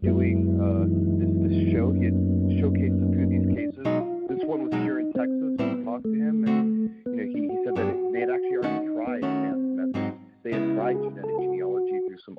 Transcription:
X:1
M:4/4
L:1/8
Q:"Swing" 1/4=138
K:B
V:1 name="Tonewheel organ"
[F,,F,G,B,E]3 [E,F,D]4- [E,F,D] | [F,,F,A,B,CD]8 | =D ^D ^E F D3 =C- | =C B,2 =A,4 z |
B, =D F =G F F2 ^D- | D B, C =C2 z3 | E F G =A F3 z |]
V:2 name="Hollow-body jazz guitar"
z8 | z8 | z [B,,F,G,D] z3 [B,,F,G,D] z2 | z [=A,,=G,=CE] z3 [=D,=A,CF] z2 |
z3 [=G,,F,B,=D] z3 [^D,=A,CF] | z2 [D,=A,CF] z2 [G,,F,^B,D] z2 | [C,G,B,E]4- [C,G,B,E] z3 |]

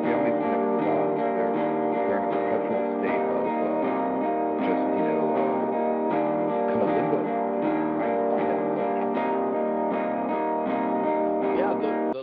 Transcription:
X:1
M:4/4
L:1/8
Q:"Swing 16ths" 1/4=79
K:Cm
V:1 name="Clean electric guitar"
[E,G,B,D] [G,B,D] [E,G,B,D] [G,B,D] [E,G,B,D] [G,B,D] [E,G,B,D] [G,B,D] | [C,G,B,E] [G,B,E] [C,G,B,E] [G,B,E] [C,G,B,E] [G,B,E] [C,G,B,E] [G,B,E] | [E,G,B,D] [G,B,D] [E,G,B,D] [G,B,D] [E,G,B,D] [G,B,D] [E,G,B,D] [G,B,D] | [C,G,B,E] [G,B,E] [C,G,B,E] [G,B,E] [C,G,B,E] [G,B,E] [C,G,B,E] [G,B,E] |]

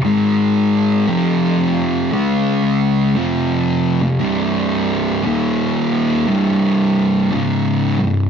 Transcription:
X:1
M:4/4
L:1/16
Q:"Swing" 1/4=58
K:Cm
V:1 name="Distorted electric guitar" clef=bass
[A,,E,A,]4 [F,,C,F,]4 [_D,A,_D]4 [F,,C,F,]3 [F,,C,] | [C,,G,,C,]4 [E,,B,,E,]4 [C,,G,,C,]4 [_D,,A,,_D,]2 [C,,G,,]2 |]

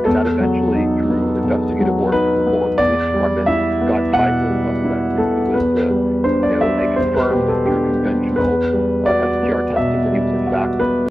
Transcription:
X:1
M:4/4
L:1/16
Q:1/4=87
K:Em
V:1 name="Grand piano"
A12 B4 | d4 e4 f6 A2 | B4 c d e d c B G A G4 | B4 d4 e6 B2 |]
V:2 name="Grand piano" clef=bass
E,,2 F,2 ^D2 B,2 E,,2 F,2 D2 B,2 | E,,2 G,2 E2 B,2 B,,2 G,2 E2 B,2 | E,,2 G,2 D2 G,2 E,,2 B,,2 D2 G,2 | E,,2 G,2 F2 B,2 B,,2 G,2 F2 B,2 |]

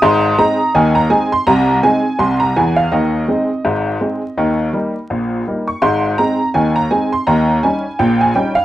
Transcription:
X:1
M:2/4
L:1/16
Q:"Swing 16ths" 1/4=83
K:Ab
V:1 name="Honky-tonk piano"
c'2 b2 a b a c' | b2 a2 c' b a f | e8- | e6 z d' |
c'2 b2 a b a c' | b2 a2 g a g f |]
V:2 name="Honky-tonk piano" clef=bass
[A,,,A,,]2 [A,CE]2 [E,,E,]2 [A,CE]2 | [C,,C,]2 [A,CE]2 [C,,C,]2 [_F,,_F,]2 | [E,,E,]2 [A,CE]2 [A,,,A,,]2 [A,CE]2 | [E,,E,]2 [G,B,E]2 [B,,,B,,]2 [G,B,E]2 |
[A,,,A,,]2 [A,CE]2 [E,,E,]2 [A,CE]2 | [E,,E,]2 [G,DE]2 [B,,,B,,]2 [G,DE]2 |]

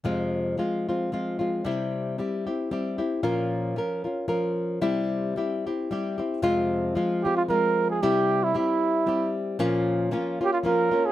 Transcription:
X:1
M:3/4
L:1/16
Q:"Swing" 1/4=113
K:Fm
V:1 name="Trumpet"
z12 | z12 | z12 | z12 |
z6 G F B3 A | G3 =E E6 z2 | z6 G F B3 A |]
V:2 name="Nylon-string guitar"
[F,,C,F,A,CF]4 [F,A,CF]2 [F,A,CF]2 [F,A,CF]2 [F,A,CF]2 | [C,G,C=EG]4 [G,CEG]2 [CEG]2 [G,CEG]2 [CEG]2 | [B,,F,DFB]4 [F,DFB]2 [DFB]2 [F,DFB]4 | [C,G,C=EG]4 [G,CEG]2 [CEG]2 [G,CEG]2 [CEG]2 |
[F,,C,F,A,CF]4 [F,A,CF]2 [F,A,CF]2 [F,A,CF]4 | [C,G,C=EG]4 [G,CEG]4 [G,CEG]4 | [B,,F,B,DF]4 [F,B,DF]2 [B,DF]2 [F,B,DF]2 [B,DF]2 |]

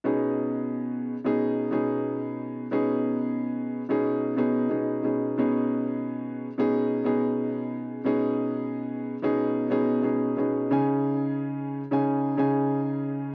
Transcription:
X:1
M:4/4
L:1/16
Q:"Swing 16ths" 1/4=90
K:B
V:1 name="Grand piano"
[B,,B,CDG]6 z [B,,B,CDG]3 [B,,B,CDG]6 | [B,,B,CDG]6 z [B,,B,CDG]3 [B,,B,CDG]2 [B,,B,CDG]2 [B,,B,CDG]2 | [B,,B,CDG]6 z [B,,B,CDG]3 [B,,B,CDG]6 | [B,,B,CDG]6 z [B,,B,CDG]3 [B,,B,CDG]2 [B,,B,CDG]2 [B,,B,CDG]2 |
[C,CDGg]6 z [C,CDGg]3 [C,CDGg]6 |]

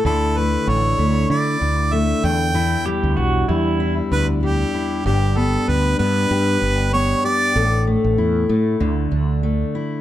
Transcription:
X:1
M:4/4
L:1/16
Q:"Swing 16ths" 1/4=96
K:Edor
V:1 name="Harmonica"
A2 B2 c4 d4 e2 g2- | g2 z8 B2 G4 | G2 A2 B2 B6 c2 d2- | d2 z12 z2 |]
V:2 name="Pedal steel guitar"
z16 | z2 G2 F2 E3 z6 z | z16 | z16 |]
V:3 name="Steel-string acoustic guitar"
[D,E]2 A,2 D2 A,2 E2 D2 A,2 E,,2 | [E,,E]2 G,2 D2 G,2 E2 D2 G,2 E2 | [G,,G]2 B,2 D2 B,2 G2 D2 B,2 G2 | [A,,A]2 A,2 E2 A,2 D,2 D2 A,2 E2 |]
V:4 name="Fretless electric bass" clef=bass
D,,4 A,,,2 D,,2 D,2 D,,4 E,,2- | E,,2 z D,, B,,,2 E,,4 D,,4 z2 | G,,,4 D,,2 G,,2 G,,2 G,,,4 z2 | A,,,3 A,,, E,,2 A,,2 D,,2 D,,4 z2 |]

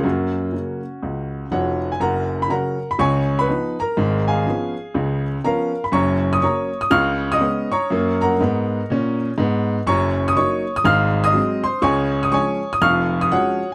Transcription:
X:1
M:4/4
L:1/16
Q:"Swing" 1/4=122
K:F#
V:1 name="Upright piano"
[A,CF]12 [Fcf]3 g | [Afa]3 b [Afa]3 b [cgc']3 [Bb]3 [Aa]2- | [Aa]2 [Geg]8 z2 [Aea]3 b | [cac']3 d' [cac']3 d' [ec'e']3 [dd']3 [cac']2- |
[cac']2 [Afa]8 z6 | [K:Db] [dbd']3 e' [dd']3 e' [ff']3 [ee']3 [cc']2 | [dad']3 e' [dad']3 e' [fd'f']3 e' [Gdg]3 z |]
V:2 name="Upright piano" clef=bass
F,,4 [C,F,A,]4 C,,4 [E,,,E,,]4 | [F,,,F,,]4 [C,F,C]4 [C,,C,]4 [E,B,D]4 | [G,,,G,,]4 [E,B,C]4 [C,,C,]4 [E,B,C]4 | [F,,,F,,]4 [F,A,C]4 [C,,C,]4 [G,B,C]4 |
[F,,A,]4 [G,,B,]4 [A,,C]4 [G,,B,]4 | [K:Db] [G,,,G,,]4 [G,B,E]4 [A,,,A,,]4 [G,A,C]4 | [D,,D,]4 [F,A,D]4 [F,,,F,,]4 [F,A,D]4 |]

